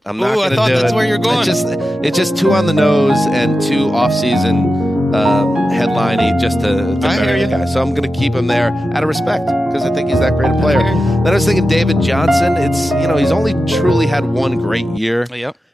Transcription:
0.51 A#2
0.67 F3
0.83 A#3 F5
1.00 C#4
1.16 F3
1.33 C#4
1.49 F3 D#5
1.64 A#4
1.80 A#3 C#5
1.99 C#4
2.13 F3 C5
2.31 C#4
2.45 G#2 C5
2.63 D#3
2.77 G#3 D#5
2.94 C4
3.09 D#3 G#5
3.27 C4
3.43 D#3
3.58 G#4
3.72 G#3
3.88 C4
4.02 D#3 D#5
4.19 C4
4.32 F#2 F#5
4.49 C#3
4.65 F#3
4.80 A#3
4.96 C#3
5.10 A#3
5.25 C#3 A#5
5.41 C#5
5.55 F#3 G#5
5.72 A#3
5.87 C#3 F#5
6.03 A#3
6.18 F2 F5
6.35 C3
6.52 A#3
6.68 C4
6.85 C3
7.01 C4
7.18 C3 D#5
7.35 C5
7.52 F2 F5
7.68 C3
7.85 A3
8.02 C4
8.18 A#2
8.34 F3
8.49 C#4 G#5
8.83 F3
9.15 F3 F#5
9.32 C#5
9.47 C#4 F5
9.66 F4
9.81 F3 D#5
9.96 F4
10.12 D#2 D#5
10.28 A#2
10.43 D#3 G5
10.59 G3
10.75 A#2 A#5
10.90 G3
11.06 A#2
11.22 A#4
11.38 D#3
11.53 G3
11.67 A#2
11.81 G3
11.96 F2
12.12 C#3
12.27 C#4 F5
12.43 F4
12.59 C#3
12.73 F4
12.89 C#3 D#5
13.05 C#5
13.21 F2 C#5
13.38 C3
13.54 D#3
13.70 A3 C5
13.87 A#2 A#4
14.03 F3
14.19 C#4
14.36 F4
14.53 F3
14.70 F4
14.87 F3

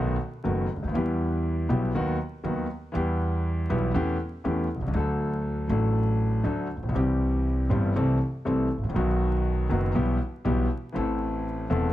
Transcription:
Already playing: B1 B2 D#3 A3 B3 F#4
0.44 F#1 F#2 D#3 A3 B3 F#4
0.76 C#2
0.83 D2
0.87 D#2
0.92 E2 E3 G3 B3
0.96 G4
1.69 B1 B2 E3 G3 B3 G4
1.94 D#2 D#3 F#3 B3 F#4
2.43 D#2 D#3 F#3 B3 F#4
2.92 E2 E3 G3 B3
2.96 G4
3.69 B1 B2 E3 G3 B3 G4
3.94 E2 E3 A3 C#4 G4
4.44 E2 E3 A3 C#4 G4
4.76 B1
4.81 C2
4.88 C#2
4.93 D2 D3 F#3 A3 D4 A4
5.68 A1 A2 F#3 A3 D4
5.72 A4
6.43 D2 D3 F#3 A3 D4 A4
6.76 A1
6.83 A#1
6.89 B1 E3
6.94 C2 C3 G3 C4 G4
7.69 G1 G2 E3 G3 C4 G4
7.96 C2 C3 E3 A3 C4 A4
8.45 C2 C3 E3 A3 C4 A4
8.77 G#1
8.83 A1
8.89 A#1
8.94 B1 B2 D#3 F#3 B3 F#4
9.69 F#1 F#2 D#3 F#3 B3 F#4
9.95 B1 B2 E3 G3 B3 G4
10.45 B1 B2 E3 G3 B3 G4
10.92 A1 A2 E3 A3 C4 A4
11.70 E1 E2 E3 A3 C4 A4

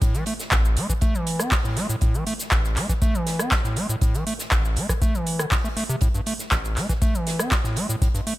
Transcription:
0.02 A2, kick, closed hi-hat, shaker
0.14 E3, closed hi-hat, shaker
0.26 A3, closed hi-hat, open hi-hat
0.39 snare, closed hi-hat, shaker
0.51 A1, kick, snare, clap, closed hi-hat, shaker
0.65 shaker
0.77 A3, closed hi-hat, open hi-hat
0.89 E3, kick, closed hi-hat, shaker
1.01 A3, kick, closed hi-hat, shaker
1.14 E3, shaker
1.27 closed hi-hat, open hi-hat
1.39 C4, cross-stick, closed hi-hat, shaker
1.51 E3, kick, snare, clap, closed hi-hat, open hi-hat, shaker
1.65 A2, shaker
1.77 A3, snare, closed hi-hat, open hi-hat
1.89 A2, closed hi-hat, shaker
2.01 A2, kick, closed hi-hat, shaker
2.14 E3, closed hi-hat, shaker
2.26 A3, closed hi-hat, open hi-hat
2.39 snare, closed hi-hat, shaker
2.51 A1, kick, snare, clap, closed hi-hat, shaker
2.65 closed hi-hat, shaker
2.76 A3, snare, clap, closed hi-hat, open hi-hat
2.88 E3, kick, snare, closed hi-hat, shaker
3.02 A3, kick, closed hi-hat, shaker
3.14 E3, shaker
3.26 snare, closed hi-hat, open hi-hat
3.39 C4, cross-stick, closed hi-hat, shaker
3.51 E3, kick, snare, clap, closed hi-hat, shaker
3.64 A2, snare, shaker
3.76 A3, closed hi-hat, open hi-hat
3.89 A2, closed hi-hat, shaker
4.01 A2, kick, closed hi-hat, shaker
4.14 E3, closed hi-hat, shaker
4.27 A3, closed hi-hat, open hi-hat
4.39 snare, closed hi-hat, shaker
4.51 A1, kick, snare, clap, closed hi-hat, shaker
4.65 shaker
4.76 A3, closed hi-hat, open hi-hat
4.89 E3, kick, cross-stick, closed hi-hat, shaker
5.02 A3, kick, closed hi-hat, shaker
5.14 E3, shaker
5.26 closed hi-hat, open hi-hat
5.39 D3, cross-stick, closed hi-hat, shaker
5.51 A2, kick, snare, clap, closed hi-hat, open hi-hat, shaker
5.64 A3, shaker
5.77 A3, snare, closed hi-hat, open hi-hat
5.89 C3, closed hi-hat, shaker
6.01 A2, kick, closed hi-hat, shaker
6.14 G2, closed hi-hat, shaker
6.26 A3, closed hi-hat, open hi-hat
6.39 snare, closed hi-hat, shaker
6.51 A1, kick, snare, clap, closed hi-hat, shaker
6.64 closed hi-hat, shaker
6.76 A3, snare, clap, closed hi-hat, open hi-hat
6.89 E3, kick, snare, closed hi-hat, shaker
7.02 A3, kick, closed hi-hat, shaker
7.14 E3, shaker
7.27 snare, closed hi-hat, open hi-hat
7.39 C4, cross-stick, closed hi-hat, shaker
7.51 E3, kick, snare, clap, closed hi-hat, shaker
7.64 A2, snare, shaker
7.76 A3, closed hi-hat, open hi-hat
7.89 A2, closed hi-hat, shaker
8.02 A2, kick, closed hi-hat, shaker
8.14 G2, closed hi-hat, shaker
8.27 A3, closed hi-hat, open hi-hat

